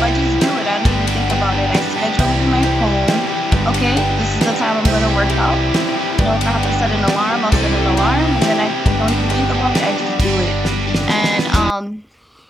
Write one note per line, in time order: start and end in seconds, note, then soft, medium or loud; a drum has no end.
0.00 0.37 C2 loud
0.00 0.40 E3 medium
0.00 0.20 G3 medium
0.00 0.19 E4 medium
0.00 0.18 G4 loud
0.00 0.35 G4 medium
0.00 0.35 C5 medium
0.00 0.35 E5 medium
0.00 0.35 G5 medium
0.19 0.42 G3 medium
0.19 0.42 E4 medium
0.19 0.43 G4 medium
0.40 0.84 C3 medium
0.40 0.85 E3 loud
0.40 0.65 G3 medium
0.40 0.64 E4 loud
0.40 0.79 G4 medium
0.40 0.63 G4 loud
0.40 0.80 C5 medium
0.40 0.80 E5 medium
0.40 0.80 G5 medium
0.40 snare medium
0.40 ride medium
0.63 0.86 G3 medium
0.63 0.85 E4 medium
0.63 0.87 G4 medium
0.84 1.70 G1 loud
0.84 1.29 G2 medium
0.84 1.30 D3 medium
0.84 1.09 G3 medium
0.84 1.08 B3 medium
0.84 1.07 D4 medium
0.84 1.24 G4 medium
0.84 1.07 G4 loud
0.84 1.24 B4 medium
0.84 1.24 D5 medium
0.84 1.24 G5 loud
0.84 kick loud
0.84 ride medium
1.07 1.29 G3 medium
1.07 1.29 B3 medium
1.07 1.30 D4 medium
1.07 1.31 G4 medium
1.07 ride medium
1.29 1.53 G3 medium
1.29 1.52 B3 medium
1.29 1.51 D4 medium
1.29 1.69 G4 medium
1.29 1.51 G4 medium
1.29 1.69 B4 medium
1.29 1.69 D5 medium
1.29 1.69 G5 medium
1.29 ride medium
1.51 1.74 G3 medium
1.51 1.74 B3 medium
1.51 1.74 D4 medium
1.51 1.75 G4 medium
1.73 2.17 G2 loud
1.73 2.17 D3 loud
1.73 1.98 G3 medium
1.73 1.97 B3 medium
1.73 1.96 D4 loud
1.73 2.13 G4 medium
1.73 1.96 G4 medium
1.73 2.13 B4 medium
1.73 2.14 D5 medium
1.73 2.13 G5 medium
1.73 snare medium
1.73 ride medium
1.96 2.19 G3 medium
1.96 2.18 B3 medium
1.96 2.18 D4 medium
1.96 2.20 G4 medium
1.96 2.17 A5 medium
2.18 3.04 C2 loud
2.18 2.63 C3 medium
2.18 2.61 E3 medium
2.18 2.42 G3 medium
2.18 2.40 E4 medium
2.18 2.57 G4 medium
2.18 2.40 G4 loud
2.18 2.57 C5 medium
2.18 2.58 E5 medium
2.18 2.58 G5 loud
2.18 kick loud
2.18 crash loud
2.40 2.63 G3 medium
2.40 2.63 E4 medium
2.40 2.65 G4 medium
2.62 3.07 E3 medium
2.62 2.87 G3 medium
2.62 2.85 E4 medium
2.62 3.02 G4 medium
2.62 2.85 G4 medium
2.62 3.02 C5 medium
2.62 3.02 E5 medium
2.62 3.02 G5 medium
2.62 ride medium
2.85 3.08 G3 medium
2.85 3.08 E4 medium
2.85 3.09 G4 medium
3.07 3.51 C3 medium
3.07 3.51 E3 medium
3.07 3.31 G3 loud
3.07 3.29 E4 medium
3.07 3.46 G4 medium
3.07 3.29 G4 loud
3.07 3.47 C5 medium
3.07 3.47 E5 medium
3.07 3.47 G5 medium
3.07 snare medium
3.07 ride medium
3.29 3.52 G3 medium
3.29 3.51 E4 medium
3.29 3.54 G4 medium
3.51 4.37 G1 loud
3.51 3.96 G2 medium
3.51 3.97 D3 medium
3.51 3.75 G3 medium
3.51 3.74 B3 loud
3.51 3.73 D4 medium
3.51 3.91 G4 medium
3.51 3.73 G4 loud
3.51 3.91 B4 medium
3.51 3.91 D5 medium
3.51 3.91 G5 loud
3.51 kick loud
3.51 ride medium
3.74 3.96 G3 medium
3.74 3.96 B3 medium
3.74 3.96 D4 medium
3.74 3.98 G4 medium
3.74 ride medium
3.96 4.20 G3 medium
3.96 4.19 B3 medium
3.96 4.18 D4 medium
3.96 4.35 G4 medium
3.96 4.18 G4 medium
3.96 4.35 B4 medium
3.96 4.36 D5 medium
3.96 4.36 G5 medium
3.96 ride medium
4.18 4.42 G3 medium
4.18 4.41 B3 medium
4.18 4.42 D4 medium
4.18 4.43 G4 medium
4.40 4.84 G2 medium
4.40 4.85 D3 medium
4.40 4.64 G3 loud
4.40 4.63 B3 loud
4.40 4.62 D4 medium
4.40 4.79 G4 medium
4.40 4.62 G4 loud
4.40 4.80 B4 medium
4.40 4.80 D5 medium
4.40 4.80 G5 medium
4.40 snare medium
4.40 ride medium
4.62 4.86 G3 medium
4.62 4.85 B3 medium
4.62 4.84 D4 medium
4.62 4.87 G4 medium
4.84 5.71 C2 loud
4.84 5.30 C3 medium
4.84 5.28 E3 loud
4.84 5.09 G3 loud
4.84 6.17 C4 medium
4.84 5.30 C4 loud
4.84 6.17 E4 medium
4.84 5.07 E4 loud
4.84 6.17 G4 medium
4.84 5.24 G4 medium
4.84 5.07 G4 medium
4.84 5.24 C5 medium
4.84 5.25 E5 medium
4.84 5.25 G5 loud
4.84 kick loud
4.84 crash loud
5.07 5.30 G3 medium
5.07 5.30 E4 medium
5.07 5.32 G4 medium
5.29 5.73 E3 medium
5.29 5.53 G3 medium
5.29 5.75 C4 medium
5.29 5.52 E4 medium
5.29 5.68 G4 medium
5.29 5.51 G4 medium
5.29 5.69 C5 medium
5.29 5.69 E5 medium
5.29 5.69 G5 medium
5.29 ride medium
5.52 5.75 G3 medium
5.52 5.74 E4 medium
5.52 5.76 G4 medium
5.74 6.17 C3 medium
5.74 6.18 E3 medium
5.74 5.98 G3 loud
5.74 6.20 C4 medium
5.74 5.96 E4 loud
5.74 6.13 G4 medium
5.74 5.96 G4 loud
5.74 6.13 C5 medium
5.74 6.13 E5 medium
5.74 6.14 G5 medium
5.74 snare medium
5.74 ride medium
5.96 6.20 G3 medium
5.96 6.18 E4 medium
5.96 6.21 G4 medium
6.18 7.04 G1 loud
6.18 6.63 G2 medium
6.18 6.64 D3 medium
6.18 6.44 G3 medium
6.18 7.51 B3 medium
6.18 6.42 B3 loud
6.18 7.51 D4 medium
6.18 6.41 D4 medium
6.18 6.58 G4 medium
6.18 7.51 G4 medium
6.18 6.41 G4 loud
6.18 6.58 B4 medium
6.18 6.58 D5 medium
6.18 6.58 G5 loud
6.18 kick loud
6.18 ride medium
6.41 6.63 G3 medium
6.41 6.64 B3 medium
6.41 6.64 D4 medium
6.41 6.66 G4 medium
6.41 ride medium
6.63 6.88 G3 medium
6.63 6.86 B3 medium
6.63 6.86 D4 medium
6.63 7.02 G4 medium
6.63 6.86 G4 medium
6.63 7.02 B4 medium
6.63 7.03 D5 medium
6.63 7.03 G5 medium
6.63 ride medium
6.86 7.09 G3 medium
6.86 7.09 B3 medium
6.86 7.09 D4 medium
6.86 7.10 G4 medium
7.08 7.51 G2 medium
7.08 7.51 D3 medium
7.08 7.32 G3 loud
7.08 7.30 B3 loud
7.08 7.30 D4 loud
7.08 7.47 G4 medium
7.08 7.30 G4 loud
7.08 7.47 B4 medium
7.08 7.47 D5 medium
7.08 7.47 G5 medium
7.08 snare medium
7.08 ride medium
7.30 7.52 G3 medium
7.30 7.52 B3 medium
7.30 7.52 D4 medium
7.30 7.54 G4 medium
7.52 8.38 C2 loud
7.52 7.97 C3 medium
7.52 7.95 E3 medium
7.52 7.97 G3 medium
7.52 8.85 C4 medium
7.52 7.76 C4 loud
7.52 8.85 E4 medium
7.52 7.76 E4 loud
7.52 8.84 G4 medium
7.52 7.91 G4 medium
7.52 7.75 G4 loud
7.52 7.64 A4 loud
7.52 7.92 C5 medium
7.52 7.92 E5 medium
7.52 7.92 G5 loud
7.52 kick loud
7.52 crash loud
7.64 7.75 E4 medium
7.75 7.97 C4 medium
7.75 7.99 E4 medium
7.75 8.00 G4 medium
7.75 7.86 A4 medium
7.86 7.97 E4 medium
7.96 8.19 E3 medium
7.96 8.42 G3 medium
7.96 8.19 C4 medium
7.96 8.21 C4 medium
7.96 8.20 E4 medium
7.96 8.36 G4 medium
7.96 8.36 C5 medium
7.96 8.36 E5 medium
7.96 8.36 G5 medium
7.96 ride medium
8.00 8.19 G4 medium
8.19 8.41 G3 soft
8.19 8.42 C4 medium
8.19 8.43 E4 medium
8.19 8.44 G4 medium
8.41 8.85 C3 medium
8.41 8.63 E3 medium
8.41 8.88 G3 loud
8.41 8.66 C4 medium
8.41 8.65 E4 loud
8.41 8.80 G4 medium
8.41 8.64 G4 loud
8.41 8.80 C5 medium
8.41 8.80 E5 medium
8.41 8.80 G5 medium
8.41 snare medium
8.41 ride medium
8.64 8.86 G3 soft
8.64 8.86 C4 medium
8.64 8.86 E4 medium
8.64 8.89 G4 medium
8.85 9.71 G1 loud
8.85 9.31 G2 medium
8.85 9.31 D3 medium
8.85 9.10 G3 medium
8.85 10.18 B3 medium
8.85 9.10 B3 loud
8.85 10.18 D4 medium
8.85 9.09 D4 loud
8.85 10.18 G4 medium
8.85 9.25 G4 medium
8.85 9.25 B4 medium
8.85 9.25 D5 medium
8.85 9.25 G5 loud
8.85 kick loud
8.85 ride medium
8.89 9.08 G4 medium
9.08 9.30 G3 medium
9.08 9.31 B3 medium
9.08 9.32 D4 medium
9.08 9.32 G4 medium
9.08 ride medium
9.30 9.54 G3 medium
9.30 9.54 B3 medium
9.30 9.53 D4 medium
9.30 9.69 G4 medium
9.30 9.52 G4 medium
9.30 9.70 B4 medium
9.30 9.70 D5 medium
9.30 9.70 G5 medium
9.30 ride medium
9.53 9.75 G3 medium
9.53 9.76 B3 medium
9.53 9.76 D4 medium
9.53 9.76 G4 medium
9.75 10.18 G2 medium
9.75 10.19 D3 medium
9.75 9.98 G3 loud
9.75 9.98 B3 medium
9.75 9.97 D4 medium
9.75 10.14 G4 medium
9.75 9.96 G4 loud
9.75 10.14 B4 medium
9.75 10.15 D5 medium
9.75 10.15 G5 loud
9.75 snare medium
9.75 ride medium
9.97 10.19 G3 medium
9.97 10.19 B3 medium
9.97 10.19 D4 medium
9.97 10.18 G4 medium
10.19 11.05 G1 medium
10.19 10.64 G2 medium
10.19 10.65 D3 medium
10.19 10.64 G3 medium
10.19 10.64 B3 medium
10.19 10.65 D4 medium
10.19 10.66 G4 medium
10.19 kick loud
10.19 crash loud
10.43 10.86 D4 medium
10.65 11.53 G3 medium
10.65 10.87 B3 medium
10.65 10.86 D4 medium
10.65 10.85 G4 medium
10.65 snare medium
10.86 11.07 G3 soft
10.86 11.08 B3 soft
10.86 11.54 D4 medium
10.86 11.09 G4 medium
10.95 snare medium
11.08 11.31 G3 medium
11.08 11.32 B3 medium
11.08 11.31 D4 medium
11.08 11.30 G4 medium
11.08 11.54 B4 medium
11.08 snare medium
11.24 snare medium
11.31 11.54 G3 soft
11.31 11.54 B3 medium
11.31 11.54 D4 soft
11.31 11.54 G4 soft
11.39 snare medium
11.53 11.70 E1 loud
11.53 11.70 E2 medium
11.53 11.70 B2 medium
11.53 11.70 E3 medium
11.53 11.70 G3 medium
11.53 11.70 B3 medium
11.53 11.70 D4 loud
11.53 11.70 E4 medium
11.53 11.70 G4 medium
11.53 kick loud
11.53 closed hi-hat medium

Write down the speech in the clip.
I just do it. I don't even think about it. I schedule it in my phone. Okay, this is the time I'm going to work out. You know, if I have to set an alarm, I'll set an alarm and then I just don't even think about it. I just do it. And um